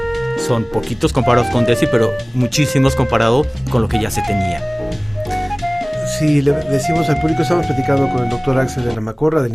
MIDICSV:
0, 0, Header, 1, 6, 480
1, 0, Start_track
1, 0, Tempo, 340329
1, 1647, Time_signature, 4, 2, 24, 8
1, 12620, End_track
2, 0, Start_track
2, 0, Title_t, "Flute"
2, 0, Program_c, 0, 73
2, 0, Note_on_c, 0, 70, 79
2, 1121, Note_off_c, 0, 70, 0
2, 1715, Note_on_c, 0, 77, 97
2, 1995, Note_on_c, 0, 79, 104
2, 2016, Note_off_c, 0, 77, 0
2, 2152, Note_off_c, 0, 79, 0
2, 2195, Note_on_c, 0, 75, 101
2, 2455, Note_on_c, 0, 74, 105
2, 2476, Note_off_c, 0, 75, 0
2, 3102, Note_off_c, 0, 74, 0
2, 3407, Note_on_c, 0, 74, 79
2, 3484, Note_off_c, 0, 74, 0
2, 3588, Note_on_c, 0, 72, 84
2, 4960, Note_off_c, 0, 72, 0
2, 5546, Note_on_c, 0, 78, 94
2, 5631, Note_off_c, 0, 78, 0
2, 5853, Note_on_c, 0, 80, 98
2, 6026, Note_on_c, 0, 77, 93
2, 6047, Note_off_c, 0, 80, 0
2, 6475, Note_off_c, 0, 77, 0
2, 6486, Note_on_c, 0, 75, 85
2, 6913, Note_off_c, 0, 75, 0
2, 7276, Note_on_c, 0, 75, 74
2, 7420, Note_off_c, 0, 75, 0
2, 7446, Note_on_c, 0, 78, 99
2, 7704, Note_off_c, 0, 78, 0
2, 7751, Note_on_c, 0, 80, 97
2, 7822, Note_off_c, 0, 80, 0
2, 7925, Note_on_c, 0, 77, 94
2, 8233, Note_on_c, 0, 75, 84
2, 8255, Note_off_c, 0, 77, 0
2, 8871, Note_off_c, 0, 75, 0
2, 9172, Note_on_c, 0, 75, 79
2, 9328, Note_off_c, 0, 75, 0
2, 9367, Note_on_c, 0, 75, 86
2, 9625, Note_off_c, 0, 75, 0
2, 9633, Note_on_c, 0, 77, 93
2, 10338, Note_on_c, 0, 78, 78
2, 10359, Note_off_c, 0, 77, 0
2, 12620, Note_off_c, 0, 78, 0
2, 12620, End_track
3, 0, Start_track
3, 0, Title_t, "Upright piano"
3, 0, Program_c, 1, 0
3, 526, Note_on_c, 1, 53, 73
3, 533, Note_on_c, 1, 58, 67
3, 535, Note_on_c, 1, 63, 74
3, 546, Note_on_c, 1, 67, 85
3, 680, Note_off_c, 1, 53, 0
3, 684, Note_off_c, 1, 58, 0
3, 685, Note_off_c, 1, 63, 0
3, 690, Note_off_c, 1, 67, 0
3, 1003, Note_on_c, 1, 58, 63
3, 1004, Note_on_c, 1, 53, 67
3, 1011, Note_on_c, 1, 63, 62
3, 1024, Note_on_c, 1, 67, 88
3, 1159, Note_off_c, 1, 53, 0
3, 1159, Note_off_c, 1, 58, 0
3, 1162, Note_off_c, 1, 63, 0
3, 1169, Note_off_c, 1, 67, 0
3, 1950, Note_on_c, 1, 53, 68
3, 1956, Note_on_c, 1, 58, 61
3, 1964, Note_on_c, 1, 63, 61
3, 1971, Note_on_c, 1, 67, 72
3, 2573, Note_off_c, 1, 53, 0
3, 2576, Note_off_c, 1, 58, 0
3, 2580, Note_off_c, 1, 63, 0
3, 2584, Note_off_c, 1, 67, 0
3, 6747, Note_on_c, 1, 53, 59
3, 6760, Note_on_c, 1, 58, 62
3, 6762, Note_on_c, 1, 63, 60
3, 6769, Note_on_c, 1, 68, 66
3, 6909, Note_off_c, 1, 53, 0
3, 6915, Note_off_c, 1, 58, 0
3, 6916, Note_off_c, 1, 63, 0
3, 6920, Note_off_c, 1, 68, 0
3, 7412, Note_on_c, 1, 51, 62
3, 7413, Note_on_c, 1, 56, 56
3, 7425, Note_on_c, 1, 61, 58
3, 7427, Note_on_c, 1, 66, 66
3, 7677, Note_off_c, 1, 51, 0
3, 7677, Note_off_c, 1, 56, 0
3, 7683, Note_off_c, 1, 61, 0
3, 7684, Note_off_c, 1, 66, 0
3, 9139, Note_on_c, 1, 54, 73
3, 9144, Note_on_c, 1, 59, 61
3, 9147, Note_on_c, 1, 65, 62
3, 9151, Note_on_c, 1, 70, 76
3, 9305, Note_off_c, 1, 54, 0
3, 9308, Note_off_c, 1, 59, 0
3, 9309, Note_off_c, 1, 65, 0
3, 9311, Note_off_c, 1, 70, 0
3, 9785, Note_on_c, 1, 51, 64
3, 9803, Note_on_c, 1, 56, 58
3, 9808, Note_on_c, 1, 66, 66
3, 9810, Note_on_c, 1, 61, 56
3, 10064, Note_off_c, 1, 51, 0
3, 10073, Note_off_c, 1, 56, 0
3, 10075, Note_off_c, 1, 66, 0
3, 10076, Note_off_c, 1, 61, 0
3, 10569, Note_on_c, 1, 53, 66
3, 10576, Note_on_c, 1, 58, 58
3, 10583, Note_on_c, 1, 63, 58
3, 10596, Note_on_c, 1, 68, 71
3, 10741, Note_off_c, 1, 53, 0
3, 10744, Note_off_c, 1, 58, 0
3, 10747, Note_off_c, 1, 63, 0
3, 10754, Note_off_c, 1, 68, 0
3, 11217, Note_on_c, 1, 49, 64
3, 11219, Note_on_c, 1, 54, 54
3, 11237, Note_on_c, 1, 65, 70
3, 11238, Note_on_c, 1, 59, 56
3, 11500, Note_off_c, 1, 49, 0
3, 11501, Note_off_c, 1, 54, 0
3, 11510, Note_off_c, 1, 59, 0
3, 11510, Note_off_c, 1, 65, 0
3, 12013, Note_on_c, 1, 49, 64
3, 12021, Note_on_c, 1, 54, 60
3, 12024, Note_on_c, 1, 59, 58
3, 12037, Note_on_c, 1, 65, 78
3, 12183, Note_off_c, 1, 49, 0
3, 12187, Note_off_c, 1, 54, 0
3, 12188, Note_off_c, 1, 59, 0
3, 12195, Note_off_c, 1, 65, 0
3, 12495, Note_on_c, 1, 51, 69
3, 12509, Note_on_c, 1, 56, 62
3, 12517, Note_on_c, 1, 65, 71
3, 12521, Note_on_c, 1, 61, 60
3, 12620, Note_off_c, 1, 51, 0
3, 12620, Note_off_c, 1, 56, 0
3, 12620, Note_off_c, 1, 61, 0
3, 12620, Note_off_c, 1, 65, 0
3, 12620, End_track
4, 0, Start_track
4, 0, Title_t, "Upright bass"
4, 0, Program_c, 2, 32
4, 46, Note_on_c, 2, 29, 66
4, 196, Note_off_c, 2, 29, 0
4, 213, Note_on_c, 2, 36, 76
4, 488, Note_off_c, 2, 36, 0
4, 691, Note_on_c, 2, 38, 79
4, 966, Note_off_c, 2, 38, 0
4, 1177, Note_on_c, 2, 39, 89
4, 1638, Note_off_c, 2, 39, 0
4, 1659, Note_on_c, 2, 41, 85
4, 2119, Note_off_c, 2, 41, 0
4, 2135, Note_on_c, 2, 43, 86
4, 2590, Note_off_c, 2, 43, 0
4, 2598, Note_on_c, 2, 44, 80
4, 3068, Note_off_c, 2, 44, 0
4, 3076, Note_on_c, 2, 46, 83
4, 3357, Note_off_c, 2, 46, 0
4, 3557, Note_on_c, 2, 41, 86
4, 3838, Note_off_c, 2, 41, 0
4, 4031, Note_on_c, 2, 38, 89
4, 4503, Note_off_c, 2, 38, 0
4, 4509, Note_on_c, 2, 39, 75
4, 4983, Note_off_c, 2, 39, 0
4, 5002, Note_on_c, 2, 36, 90
4, 5469, Note_off_c, 2, 36, 0
4, 5486, Note_on_c, 2, 37, 82
4, 5951, Note_off_c, 2, 37, 0
4, 5966, Note_on_c, 2, 35, 73
4, 6431, Note_off_c, 2, 35, 0
4, 6443, Note_on_c, 2, 34, 74
4, 6910, Note_off_c, 2, 34, 0
4, 6924, Note_on_c, 2, 32, 83
4, 7390, Note_off_c, 2, 32, 0
4, 7409, Note_on_c, 2, 30, 76
4, 7873, Note_off_c, 2, 30, 0
4, 7882, Note_on_c, 2, 34, 78
4, 8160, Note_off_c, 2, 34, 0
4, 8357, Note_on_c, 2, 35, 83
4, 8816, Note_off_c, 2, 35, 0
4, 8824, Note_on_c, 2, 37, 82
4, 9287, Note_off_c, 2, 37, 0
4, 9296, Note_on_c, 2, 42, 75
4, 9776, Note_off_c, 2, 42, 0
4, 9800, Note_on_c, 2, 46, 82
4, 10269, Note_off_c, 2, 46, 0
4, 10278, Note_on_c, 2, 47, 84
4, 10743, Note_off_c, 2, 47, 0
4, 10752, Note_on_c, 2, 44, 84
4, 11225, Note_off_c, 2, 44, 0
4, 11239, Note_on_c, 2, 42, 88
4, 11703, Note_off_c, 2, 42, 0
4, 11711, Note_on_c, 2, 41, 81
4, 12185, Note_off_c, 2, 41, 0
4, 12198, Note_on_c, 2, 39, 73
4, 12620, Note_off_c, 2, 39, 0
4, 12620, End_track
5, 0, Start_track
5, 0, Title_t, "Muted upright bass strokes"
5, 511, Note_on_c, 9, 29, 39
5, 652, Note_off_c, 9, 29, 0
5, 999, Note_on_c, 9, 29, 36
5, 1140, Note_off_c, 9, 29, 0
5, 3373, Note_on_c, 9, 29, 37
5, 3514, Note_off_c, 9, 29, 0
5, 3854, Note_on_c, 9, 29, 41
5, 3995, Note_off_c, 9, 29, 0
5, 8180, Note_on_c, 9, 29, 38
5, 8321, Note_off_c, 9, 29, 0
5, 12620, End_track
6, 0, Start_track
6, 0, Title_t, "Drums"
6, 205, Note_on_c, 9, 44, 56
6, 205, Note_on_c, 9, 51, 73
6, 346, Note_off_c, 9, 44, 0
6, 346, Note_off_c, 9, 51, 0
6, 510, Note_on_c, 9, 38, 42
6, 651, Note_off_c, 9, 38, 0
6, 687, Note_on_c, 9, 51, 58
6, 828, Note_off_c, 9, 51, 0
6, 1172, Note_on_c, 9, 44, 57
6, 1172, Note_on_c, 9, 51, 70
6, 1313, Note_off_c, 9, 44, 0
6, 1313, Note_off_c, 9, 51, 0
6, 1474, Note_on_c, 9, 36, 56
6, 1615, Note_off_c, 9, 36, 0
6, 1645, Note_on_c, 9, 51, 62
6, 1786, Note_off_c, 9, 51, 0
6, 1808, Note_on_c, 9, 38, 31
6, 1949, Note_off_c, 9, 38, 0
6, 1973, Note_on_c, 9, 38, 43
6, 2114, Note_off_c, 9, 38, 0
6, 2122, Note_on_c, 9, 44, 58
6, 2122, Note_on_c, 9, 51, 68
6, 2263, Note_off_c, 9, 44, 0
6, 2263, Note_off_c, 9, 51, 0
6, 2427, Note_on_c, 9, 51, 43
6, 2568, Note_off_c, 9, 51, 0
6, 2616, Note_on_c, 9, 51, 61
6, 2757, Note_off_c, 9, 51, 0
6, 3092, Note_on_c, 9, 44, 55
6, 3092, Note_on_c, 9, 51, 76
6, 3233, Note_off_c, 9, 44, 0
6, 3233, Note_off_c, 9, 51, 0
6, 3393, Note_on_c, 9, 51, 39
6, 3534, Note_off_c, 9, 51, 0
6, 3572, Note_on_c, 9, 51, 57
6, 3713, Note_off_c, 9, 51, 0
6, 4058, Note_on_c, 9, 44, 56
6, 4058, Note_on_c, 9, 51, 70
6, 4199, Note_off_c, 9, 44, 0
6, 4199, Note_off_c, 9, 51, 0
6, 4360, Note_on_c, 9, 51, 46
6, 4501, Note_off_c, 9, 51, 0
6, 4542, Note_on_c, 9, 51, 57
6, 4683, Note_off_c, 9, 51, 0
6, 4830, Note_on_c, 9, 36, 64
6, 4841, Note_on_c, 9, 51, 49
6, 4971, Note_off_c, 9, 36, 0
6, 4982, Note_off_c, 9, 51, 0
6, 5016, Note_on_c, 9, 44, 53
6, 5157, Note_off_c, 9, 44, 0
6, 5169, Note_on_c, 9, 38, 53
6, 5310, Note_off_c, 9, 38, 0
6, 5335, Note_on_c, 9, 43, 60
6, 5476, Note_off_c, 9, 43, 0
6, 5491, Note_on_c, 9, 36, 68
6, 5494, Note_on_c, 9, 49, 65
6, 5632, Note_off_c, 9, 36, 0
6, 5635, Note_off_c, 9, 49, 0
6, 5980, Note_on_c, 9, 44, 65
6, 5980, Note_on_c, 9, 51, 75
6, 6121, Note_off_c, 9, 44, 0
6, 6121, Note_off_c, 9, 51, 0
6, 6269, Note_on_c, 9, 51, 47
6, 6410, Note_off_c, 9, 51, 0
6, 6457, Note_on_c, 9, 51, 58
6, 6598, Note_off_c, 9, 51, 0
6, 6934, Note_on_c, 9, 44, 55
6, 6934, Note_on_c, 9, 51, 74
6, 7075, Note_off_c, 9, 44, 0
6, 7075, Note_off_c, 9, 51, 0
6, 7403, Note_on_c, 9, 51, 53
6, 7544, Note_off_c, 9, 51, 0
6, 7878, Note_on_c, 9, 44, 51
6, 7878, Note_on_c, 9, 51, 83
6, 8019, Note_off_c, 9, 44, 0
6, 8019, Note_off_c, 9, 51, 0
6, 8190, Note_on_c, 9, 51, 46
6, 8193, Note_on_c, 9, 38, 41
6, 8331, Note_off_c, 9, 51, 0
6, 8334, Note_off_c, 9, 38, 0
6, 8366, Note_on_c, 9, 51, 55
6, 8507, Note_off_c, 9, 51, 0
6, 8846, Note_on_c, 9, 44, 54
6, 8846, Note_on_c, 9, 51, 64
6, 8987, Note_off_c, 9, 44, 0
6, 8987, Note_off_c, 9, 51, 0
6, 9324, Note_on_c, 9, 51, 53
6, 9465, Note_off_c, 9, 51, 0
6, 9807, Note_on_c, 9, 44, 60
6, 9807, Note_on_c, 9, 51, 75
6, 9810, Note_on_c, 9, 38, 39
6, 9948, Note_off_c, 9, 44, 0
6, 9948, Note_off_c, 9, 51, 0
6, 9951, Note_off_c, 9, 38, 0
6, 10097, Note_on_c, 9, 36, 51
6, 10099, Note_on_c, 9, 51, 47
6, 10238, Note_off_c, 9, 36, 0
6, 10240, Note_off_c, 9, 51, 0
6, 10269, Note_on_c, 9, 51, 64
6, 10410, Note_off_c, 9, 51, 0
6, 10759, Note_on_c, 9, 44, 55
6, 10759, Note_on_c, 9, 51, 75
6, 10900, Note_off_c, 9, 44, 0
6, 10900, Note_off_c, 9, 51, 0
6, 11052, Note_on_c, 9, 51, 41
6, 11193, Note_off_c, 9, 51, 0
6, 11237, Note_on_c, 9, 51, 60
6, 11378, Note_off_c, 9, 51, 0
6, 11529, Note_on_c, 9, 51, 44
6, 11670, Note_off_c, 9, 51, 0
6, 11712, Note_on_c, 9, 44, 60
6, 11712, Note_on_c, 9, 51, 73
6, 11853, Note_off_c, 9, 44, 0
6, 11853, Note_off_c, 9, 51, 0
6, 12371, Note_on_c, 9, 38, 50
6, 12512, Note_off_c, 9, 38, 0
6, 12534, Note_on_c, 9, 38, 72
6, 12620, Note_off_c, 9, 38, 0
6, 12620, End_track
0, 0, End_of_file